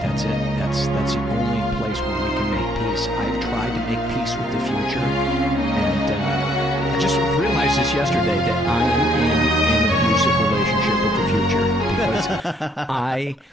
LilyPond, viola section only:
\new Staff \with { instrumentName = "Viola section" } { \time 4/4 \key bes \minor \tempo 4 = 97 << { des'4 f'4 f'2 | f'8 ees'2.~ ees'8 | \key des \major des'2 des'4 ges'4 | f'2 ees'2 |
des'4 aes'4 ges'4 f'4 | } \\ { bes4 f8 ges8 aes8 bes8 ees'4 | des'4 c'8 bes4. bes4 | aes8 c'8 bes8 aes8 bes4 ges4 | aes8 f2~ f8 ges8 aes8 |
bes8 aes8 aes4 bes4 des'4 | } >> }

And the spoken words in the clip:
That's it. That's that's the only place where we can make peace. I've tried to make peace with the future, and uh, I just realized this yesterday that I am in an abusive relationship with the future because I